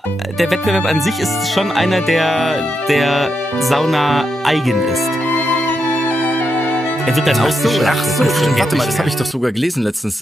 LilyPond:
<<
  \new Staff \with { instrumentName = "Violin" } { \time 4/4 \key g \major \tempo 4 = 104 b'8 d''8 a''8. g''16 fis''8 e''8 d''8. fis''16 | e''8. d''16 d''2~ d''8 r8 | c''8 e''8 c'''8. b''16 a''8 g''8 fis''8. e''16 | e''4 d''2~ d''8 r8 | }
  \new Staff \with { instrumentName = "Violin" } { \time 4/4 \key g \major r2 a'2 | g'2 b'4 g'4 | e'2. a'4 | fis'4 d'8 fis'8 b'8. a'16 g'8 fis'8 | }
  \new Staff \with { instrumentName = "Viola" } { \time 4/4 \key g \major r8 d'4 d'8 d'8 d'4 d'8 | r8 g'4 g'4 g'4 g'8 | e'4 e'4 e'2 | fis'4 fis'2~ fis'8 r8 | }
  \new Staff \with { instrumentName = "Cello" } { \clef bass \time 4/4 \key g \major g,4 g,4 a,4 a,4 | b,4 b,4 b,4 b,4 | c2 c2 | d2.~ d8 r8 | }
>>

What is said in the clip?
der Wettbewerb an sich ist schon einer, der, der Sauna eigen ist. Er wird dann Ach so, ach so, stimmt. Warte mal, das habe ich doch sogar gelesen letztens.